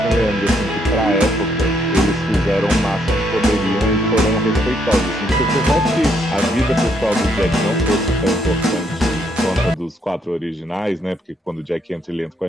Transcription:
0.00 0.11 A3 loud
0.00 0.12 D4 loud
0.00 0.10 E5 medium
0.09 1.56 E2 loud
0.09 1.59 B2 loud
0.09 3.03 E4 medium
0.09 3.04 G#4 medium
0.09 0.64 B4 loud
0.09 3.04 B4 medium
0.09 kick loud
0.09 crash medium
0.14 1.62 E3 loud
0.48 kick loud
0.48 snare loud
0.48 clap loud
0.48 crash medium
0.70 0.86 G#4 loud
0.85 1.03 E4 medium
0.85 kick loud
0.85 crash medium
1.04 2.12 E4 loud
1.21 kick loud
1.21 snare loud
1.21 clap loud
1.21 crash medium
1.57 3.05 E2 loud
1.57 3.07 B2 loud
1.57 kick loud
1.57 crash medium
1.63 3.08 E3 loud
1.96 kick loud
1.96 snare loud
1.96 clap medium
1.96 crash medium
2.34 kick loud
2.34 crash medium
2.71 kick loud
2.71 snare loud
2.71 clap medium
2.71 crash medium
3.06 4.55 A2 loud
3.06 4.52 E4 medium
3.06 4.51 A4 medium
3.06 3.62 B4 loud
3.06 4.53 C#5 medium
3.06 kick loud
3.06 crash medium
3.10 4.56 E3 loud
3.10 4.57 A3 loud
3.43 kick loud
3.43 snare loud
3.43 clap medium
3.43 crash medium
3.66 3.82 G#4 medium
3.81 4.01 E4 medium
3.81 kick loud
3.81 crash medium
4.04 4.56 E4 loud
4.18 kick loud
4.18 snare loud
4.18 clap loud
4.18 crash medium
4.51 5.26 F#4 medium
4.51 5.26 A4 medium
4.51 5.27 D5 medium
4.55 5.28 D3 loud
4.55 5.30 A3 loud
4.55 kick loud
4.55 crash medium
4.60 5.31 D4 loud
4.92 kick loud
4.92 snare loud
4.92 clap loud
4.92 crash medium
5.27 6.02 G#2 medium
5.27 6.01 G#4 medium
5.27 6.01 C5 medium
5.27 6.02 D#5 medium
5.27 kick loud
5.27 snare medium
5.32 6.04 D#3 loud
5.32 6.05 G#3 medium
5.32 5.67 B5 loud
5.49 snare medium
5.65 kick loud
5.65 snare medium
5.65 clap loud
5.70 5.86 A5 medium
5.85 6.04 E5 medium
5.85 snare medium
6.04 6.31 E2 loud
6.04 8.97 G#4 medium
6.04 8.97 B4 medium
6.04 8.97 E5 medium
6.04 kick loud
6.04 snare loud
6.04 crash loud
6.32 6.47 E2 medium
6.39 6.60 D5 medium
6.39 snare loud
6.39 clap loud
6.39 open hi-hat medium
6.59 6.68 B2 loud
6.59 7.32 E5 medium
6.59 kick loud
6.68 6.86 E2 loud
6.77 snare loud
6.77 open hi-hat medium
6.86 7.14 G2 medium
6.86 kick loud
7.13 7.25 E2 medium
7.13 snare loud
7.13 clap medium
7.13 open hi-hat medium
7.24 7.42 A2 loud
7.24 kick loud
7.38 7.54 D5 medium
7.42 7.79 E2 loud
7.42 kick loud
7.52 7.72 G4 medium
7.52 kick loud
7.52 snare loud
7.52 open hi-hat medium
7.72 8.79 E4 medium
7.79 8.07 G2 loud
7.79 kick loud
7.87 snare loud
7.87 clap medium
7.87 open hi-hat medium
8.08 8.17 B2 loud
8.08 kick loud
8.18 8.32 E2 medium
8.26 snare loud
8.26 open hi-hat medium
8.45 8.61 E2 medium
8.45 kick loud
8.62 muted distorted electric guitar stroke medium
8.62 snare loud
8.62 clap medium
8.62 open hi-hat medium
8.89 8.99 E2 medium
9.00 9.26 E2 loud
9.00 9.74 G#4 medium
9.00 9.74 B4 medium
9.00 9.74 E5 medium
9.00 kick loud
9.00 snare loud
9.00 open hi-hat medium
9.27 9.43 E2 medium
9.37 snare loud
9.37 clap medium
9.37 open hi-hat medium
9.56 9.64 B2 loud
9.56 9.74 E5 loud
9.56 kick loud
9.65 9.74 E2 loud

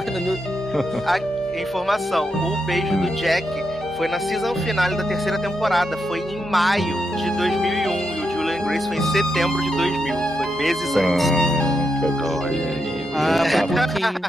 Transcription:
0.07 2.29 C2 soft
0.07 0.47 F5 medium
0.45 1.06 G3 soft
0.45 1.21 D#5 medium
0.84 1.43 A#4 soft
1.20 1.97 D5 medium
1.20 1.81 D5 soft
1.59 2.19 A#4 soft
1.95 2.34 G3 soft
1.95 2.33 G5 medium
2.33 4.52 D#2 soft
2.33 2.72 A#5 medium
2.70 3.31 G3 soft
2.70 3.09 G5 medium
3.07 3.67 A#4 soft
3.07 3.43 F5 medium
3.44 4.05 D5 soft
3.44 3.83 D#5 medium
3.81 4.41 A#4 soft
3.81 4.54 G5 medium
4.20 4.56 G3 soft
4.55 6.72 D#2 soft
4.55 4.93 F5 medium
4.91 5.51 G#3 soft
4.91 5.66 D#5 medium
5.28 5.87 G#4 soft
5.65 6.24 C#5 soft
5.65 6.39 C#5 medium
6.01 6.61 G#4 soft
6.38 6.76 G#3 soft
6.76 8.94 F2 medium
6.76 7.15 A#5 medium
7.12 7.71 G#3 soft
7.12 7.50 G#5 medium
7.49 8.08 G4 soft
7.49 7.88 G5 medium
7.85 8.44 D#5 medium
7.85 8.24 F5 medium
8.21 8.82 G4 soft
8.21 8.97 G#5 medium
8.60 8.97 G#3 soft
8.97 11.18 D#2 medium
8.97 9.36 D#6 medium
9.34 9.94 C#4 soft
9.34 9.74 C6 medium
9.72 10.31 G#4 soft
9.72 10.10 A#5 medium
10.09 10.68 D#5 medium
10.09 10.45 G#5 medium
10.44 11.06 G#4 soft
10.44 11.20 C6 medium
10.84 11.22 C#4 medium
11.20 13.65 C#2 medium
11.20 11.61 A#5 loud
11.60 12.26 C#4 soft
11.60 12.42 G#5 medium
12.01 12.66 G#4 soft
12.41 13.08 C5 soft
12.41 12.81 F5 medium
12.82 13.52 G#4 soft
12.82 13.70 F5 medium
13.26 13.69 C#4 soft
13.69 13.98 D#2 soft
13.69 13.98 D#5 medium

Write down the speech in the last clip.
No- Aqui, informação, o beijo Hum. do Jack foi na season finale da terceira temporada, foi em maio de 2001 e o Julian Grace foi em setembro de 2000, foi meses antes. Ah, que absurdo. Olha aí? Ah, foi um pouquinho.